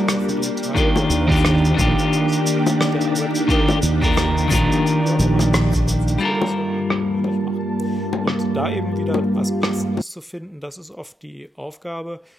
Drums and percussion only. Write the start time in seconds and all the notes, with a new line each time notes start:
0.09 cross-stick, cabasa
0.29 cabasa
0.43 cabasa
0.63 cabasa
0.76 kick, cabasa
0.96 high bongo, cabasa
1.11 cabasa
1.30 kick, cabasa
1.45 cross-stick, cabasa
1.65 cabasa
1.78 kick, high bongo, cabasa
1.99 cabasa
2.13 cabasa
2.32 cabasa
2.47 cabasa
2.67 high bongo, cabasa
2.81 cross-stick, cabasa
3.01 cabasa
3.16 cabasa
3.35 cabasa
3.49 kick, cabasa
3.69 high bongo, cabasa
3.83 cabasa
4.03 kick, cabasa
4.17 cross-stick, cabasa
4.38 cabasa
4.51 kick, high bongo, cabasa
4.72 cabasa
4.87 cabasa
5.07 cabasa
5.20 cabasa
5.39 cross-stick, high bongo, cabasa
5.54 cross-stick, cabasa
5.73 kick, cabasa
5.88 cabasa
6.08 cabasa
6.42 high bongo
6.90 cross-stick
7.24 high bongo
8.13 high bongo
8.28 cross-stick
9.14 high bongo
9.63 cross-stick
9.97 high bongo